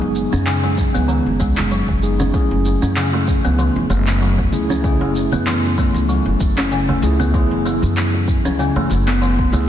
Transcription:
Already playing: G#3 B3 D#4 G#4
0.02 F#1
0.15 shaker
0.32 F#2 C#4, high bongo, high conga, low conga, shaker
0.46 C#3, clap, shaker
0.63 G#3, high bongo
0.78 kick, high conga, shaker
0.94 C#2 B3, high conga, shaker
1.08 D#3, shaker
1.27 F#1
1.40 C#2 G#3, kick, high conga, shaker
1.57 F#1, clap, shaker
1.71 F#3, shaker
1.88 F#1, kick, low conga
2.01 G#3 B3 D#4 G#4, shaker
2.20 C#4, low conga, shaker
2.32 F#3 A3 C#4 E4 G#4, kick, shaker
2.51 F#1
2.65 shaker
2.82 F#2 C#4, high conga, shaker
2.96 C#3, clap, shaker
3.13 A3, high bongo
3.27 kick, high conga, shaker
3.44 C#2 B3, high conga, shaker
3.58 E3, high bongo, shaker
3.76 F#1, high conga
3.90 F#1 A3, high bongo, shaker
4.07 clap, shaker
4.22 F#3, shaker
4.39 kick
4.52 C#2 A3 C#4 E4 G#4, high bongo, low conga, shaker
4.70 C#4, high conga, shaker
4.82 C#3 A3 C#4 E4, kick, shaker
4.86 G#4
5.01 F#1 A3
5.16 shaker
5.32 F#2 B3, high conga, low conga, shaker
5.47 E3, clap, shaker
5.64 high bongo
5.78 A3, kick, high conga, shaker
5.94 C#2, high conga, shaker
6.09 F#3, shaker
6.26 F#1
6.40 F#1, kick, shaker
6.58 C#4, clap, shaker
6.72 C#3, shaker
6.89 A3, low conga
7.02 C#2 A3 C#4 E4 G#4, shaker
7.20 B3, low conga, shaker
7.32 E3 A3 C#4 E4, kick, shaker
7.36 G#4
7.51 F#1
7.66 A3, shaker
7.82 F#2, high conga, shaker
7.97 F#3, clap, shaker
8.14 high bongo
8.27 kick, high conga, shaker
8.45 C#2 C#4, high conga, shaker
8.59 C#3, high bongo, shaker
8.76 F#1 A3, high conga
8.90 F#1, high bongo, shaker
9.07 B3, clap, shaker
9.22 E3, shaker
9.39 kick
9.51 C#2 A3 C#4 E4 G#4, high bongo, low conga, shaker

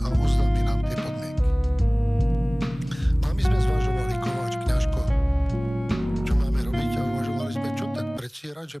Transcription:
Already playing: B2 G#3 A#3 F4
0.11 G#1 C#3 E4, kick
0.15 F3 B3 D#4 F4, closed hi-hat
0.56 closed hi-hat
0.83 D#4
0.96 snare, closed hi-hat
1.37 C#2 B3, kick, closed hi-hat
1.64 closed hi-hat
1.79 G#2 A#3, kick, closed hi-hat
2.18 B2 C#3 E3, kick, closed hi-hat
2.22 F3 C#4
2.61 snare, closed hi-hat
2.87 closed hi-hat
3.02 D#2, kick, closed hi-hat
3.41 G#1 A#2 F#3 G#3, kick, closed hi-hat
3.45 F#4 F5
3.84 closed hi-hat
4.12 F4
4.25 snare, closed hi-hat
4.66 C#2 D#4, kick, closed hi-hat
4.92 closed hi-hat
5.07 C#2 C#4, kick, closed hi-hat
5.49 A#2 F#3 G#3, closed hi-hat
5.53 F4
5.88 F#1 E3 G3 A#3, snare, closed hi-hat
5.92 F#4
6.16 closed hi-hat
6.31 A#1, kick, closed hi-hat
6.72 G#2 C#3 A#3 B3 F4
6.77 D#4
7.40 D#4
7.55 C#4
7.96 D#4

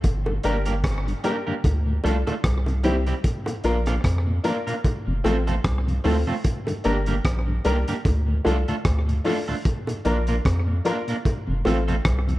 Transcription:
0.04 G1, kick, closed hi-hat, high bongo
0.26 G2 D3, high bongo
0.43 G1 G3 A#3 D4 G4 A#4, closed hi-hat
0.65 G2 D3 A#3 D4 G4 A#4, closed hi-hat
0.84 kick, cross-stick, closed hi-hat
1.07 G2 D3, closed hi-hat
1.24 G3 A#3 D4 G4 A#4, closed hi-hat, high bongo, low bongo
1.47 G2 D3 A#3 D4 G4 A#4
1.64 D2, kick, closed hi-hat, high bongo
1.87 D2 A2
2.04 C2 F3 A3 D4 F4 A4, closed hi-hat, high bongo
2.27 D2 A2 A3 D4 F4 A4, closed hi-hat, high bongo
2.44 C2, kick, cross-stick, closed hi-hat
2.66 C3, closed hi-hat, high bongo
2.84 E3 G3 C4 E4 G4, closed hi-hat, low bongo
3.06 C3 G3 C4 E4 G4, closed hi-hat
3.24 kick, closed hi-hat, high bongo
3.46 A#2, closed hi-hat, high bongo
3.64 A#1 F3 A#3 D4 F4 A#4, closed hi-hat
3.86 A#2 A#3 D4 F4 A#4, cross-stick, closed hi-hat
4.04 F2, kick, cross-stick, closed hi-hat
4.27 A#2
4.44 F3 A#3 D4 F4 A#4, closed hi-hat, high bongo
4.67 A#2 A#3 D4 F4 A#4, closed hi-hat
4.84 kick, closed hi-hat, high bongo
5.07 F1 F2 C3
5.24 A1 F3 A3 C4 F4 A4, closed hi-hat, high bongo
5.47 F2 C3 A3 C4 F4 A4, closed hi-hat
5.64 C2, kick, cross-stick, closed hi-hat
5.87 F2 C3, closed hi-hat
6.04 D2 F3 A3 C4 F4 A4, open hi-hat, low bongo
6.27 F2 C3 A3 C4 F4 A4
6.44 kick, closed hi-hat, high bongo
6.67 G2 D3, closed hi-hat, high bongo
6.84 G1 G3 A#3 D4 G4 A#4, closed hi-hat
7.06 G2 D3 A#3 D4 G4 A#4, closed hi-hat
7.25 A#1, kick, cross-stick, closed hi-hat
7.47 G2 D3
7.65 C2 G3 A#3 D4 G4 A#4, closed hi-hat, high bongo
7.88 G2 D3 A#3 D4 G4 A#4, closed hi-hat
8.05 D2, kick, closed hi-hat, high bongo
8.28 D2 A2
8.44 C2 F3 A3 D4 F4 A4, closed hi-hat, high bongo
8.68 D2 A2 A3 D4 F4 A4, closed hi-hat
8.85 D2, kick, cross-stick, closed hi-hat
9.09 D2 A2, closed hi-hat
9.24 F3 A3 D4 F4 A4, open hi-hat, low bongo
9.48 D2 A2 A3 D4 F4 A4
9.65 kick, closed hi-hat, high bongo
9.87 A#2, closed hi-hat, high bongo
10.05 A#1 F3 A#3 D4 F4 A#4, closed hi-hat
10.27 A#2 A#3 D4 F4 A#4, closed hi-hat
10.45 F2, kick, cross-stick, closed hi-hat
10.68 A#2
10.84 F3 A#3 D4 F4 A#4, closed hi-hat, high bongo
11.07 A#2 A#3 D4 F4 A#4, closed hi-hat
11.25 kick, closed hi-hat, high bongo
11.47 F1 F2 C3
11.65 A1 F3 A3 C4 F4 A4, closed hi-hat, high bongo
11.88 F2 C3 A3 C4 F4 A4, closed hi-hat
12.05 C2, kick, cross-stick, closed hi-hat
12.28 F2 C3, closed hi-hat

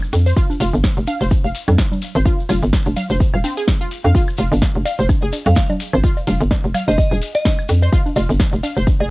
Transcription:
0.03 high woodblock, shekere
0.13 F2, closed hi-hat, high conga, shekere
0.26 C5, shekere
0.37 F4, kick, shekere
0.50 high conga, shekere
0.60 F1 F4, closed hi-hat, shekere
0.74 G1, high conga, shekere
0.83 kick, snare, high woodblock, shekere
0.97 F1, shekere
1.07 F5, closed hi-hat, high conga, shekere
1.21 F1 C5, shekere
1.31 kick, high conga, shekere
1.44 F1 F5, shekere
1.55 closed hi-hat, shekere
1.68 F2, closed hi-hat, high conga, low conga, high woodblock, shekere
1.78 kick, snare, shekere
1.92 high conga, low conga, shekere
2.02 closed hi-hat, shekere
2.15 G#1 C5, shekere
2.26 F4, kick, high conga, shekere
2.39 shekere
2.49 F1 F4, closed hi-hat, high conga, low conga, high woodblock, shekere
2.62 G1, shekere
2.73 kick, snare, shekere
2.85 F1, high conga, shekere
2.96 F5, closed hi-hat, low conga, shekere
3.10 F1 C5, high conga, shekere
3.20 kick, shekere
3.33 D#1 F5, high woodblock, shekere
3.44 C4, closed hi-hat, high conga, shekere
3.57 G#4, closed hi-hat, shekere
3.67 kick, snare, high conga, shekere
3.81 F4, shekere
3.91 closed hi-hat, shekere
4.04 F2 F5, high conga, shekere
4.15 F4, kick, high conga, shekere
4.27 high woodblock, shekere
4.37 F1 F4, closed hi-hat, shekere
4.52 G1, high bongo, high conga, shekere
4.62 kick, snare, shekere
4.75 F1, high conga, shekere
4.85 F5, closed hi-hat, high bongo, shekere
4.99 F1 C5, shekere
5.09 kick, high conga, high woodblock, shekere
5.22 F1 G#4, shekere
5.33 closed hi-hat, high bongo, high conga, shekere
5.46 F2 F5, closed hi-hat, low conga, shekere
5.55 kick, snare, shekere
5.70 high bongo, high conga, low conga, shekere
5.80 closed hi-hat, shekere
5.93 G#1 C5, high conga, high woodblock, shekere
6.04 F4, kick, shekere
6.17 high bongo, shekere
6.27 F1 F4, closed hi-hat, high conga, low conga, shekere
6.40 G1, shekere
6.51 kick, snare, high bongo, high conga, shekere
6.64 F1, shekere
6.74 F5, closed hi-hat, low conga, high woodblock, shekere
6.88 F1 C5 D#5, high conga, shekere
6.98 D#5, kick, high bongo, shekere
7.11 D#1 G#4, high conga, shekere
7.22 closed hi-hat, shekere
7.35 D#5, closed hi-hat, high bongo, shekere
7.45 kick, snare, high conga, shekere
7.59 high woodblock, shekere
7.69 F2, closed hi-hat, high conga, shekere
7.82 C5, high bongo, shekere
7.93 F4, kick, shekere
8.06 high conga, shekere
8.16 F1 F4, closed hi-hat, high bongo, shekere
8.29 G1, high conga, shekere
8.40 kick, snare, high woodblock, shekere
8.53 F1, shekere
8.63 F5, closed hi-hat, high bongo, high conga, shekere
8.77 F1 C5, shekere
8.87 kick, high conga, shekere
9.00 F1 G#4, high bongo, shekere

